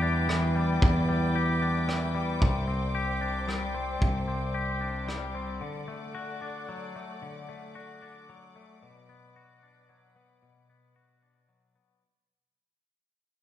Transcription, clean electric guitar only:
0.00 0.55 E2 soft
0.00 0.55 G3 soft
0.00 1.61 D4 soft
0.00 1.35 G4 medium
0.29 1.62 E3 soft
0.55 1.08 G3 soft
0.82 2.15 E2 medium
1.09 2.14 G3 soft
1.35 2.94 G4 medium
1.62 2.44 D4 soft
1.88 2.42 E3 soft
2.15 2.67 G3 soft
2.41 3.75 C3 soft
2.68 3.73 C4 soft
2.95 4.28 G4 medium
3.21 4.80 D4 soft
3.48 4.81 G3 soft
3.75 4.27 C4 soft
4.01 5.35 C3 soft
4.28 5.34 C4 soft
4.54 5.62 G4 medium
4.81 6.41 D4 soft
5.08 5.61 G3 soft
5.35 5.62 C4 soft
5.61 6.95 D3 soft
5.88 6.94 A3 soft
6.15 7.75 F#4 medium
6.42 8.02 D4 soft
6.69 8.29 F#3 soft
6.96 7.48 A3 soft
7.22 8.56 D3 soft
7.49 8.55 A3 soft
7.75 9.36 F#4 soft
8.02 9.62 D4 soft
8.29 9.89 F#3 soft
8.56 8.82 A3 soft
8.83 10.42 B2 soft
9.09 10.16 B3 soft
9.36 10.70 F#4 soft
9.63 10.96 D4 soft
9.89 11.23 F#3 soft
10.16 10.68 B3 soft
10.42 11.76 B2 soft
10.70 11.74 B3 soft
10.96 12.03 F#4 soft
11.23 12.03 D4 soft
11.49 12.03 F#3 soft
11.76 12.03 B3 soft

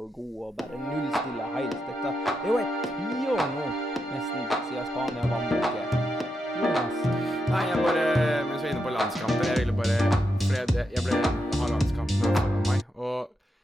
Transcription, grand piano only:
5.51 5.63 A#3 medium
5.51 5.63 D#4 medium
5.51 5.63 F4 medium
5.51 5.63 G4 medium
5.51 5.63 D5 medium
6.62 7.71 A#3 medium
6.62 7.72 D#4 medium
6.62 7.72 F4 medium
6.62 7.72 G4 medium
6.62 7.72 D5 loud
7.74 9.25 A#3 medium
7.74 9.25 D#4 medium
7.74 9.26 F4 medium
7.74 9.26 G4 medium
7.74 9.26 C5 medium
9.28 9.49 A#3 medium
9.28 9.49 D#4 medium
9.28 9.49 F4 medium
9.28 9.49 G4 medium
9.28 9.50 D5 medium
9.99 10.11 A#3 medium
9.99 10.11 D4 medium
9.99 10.11 F4 medium
9.99 10.12 G4 medium
9.99 10.12 D5 medium
11.11 12.20 A#3 medium
11.11 12.20 D4 medium
11.11 12.20 F4 medium
11.11 12.21 G4 medium
11.11 12.21 D5 medium
12.22 12.82 A#3 medium
12.22 12.82 D4 medium
12.22 12.82 F4 medium
12.22 12.82 G4 medium
12.22 12.82 C5 medium

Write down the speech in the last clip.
god og bare nullstilla helt. Dette Det er jo et tiår nå, nesten, siden Spania vant noe. Jonas? Nei, jeg bare Mens vi er inne på landskamper, jeg ville bare For jeg, jeg, ble, jeg har landskampene her foran meg, og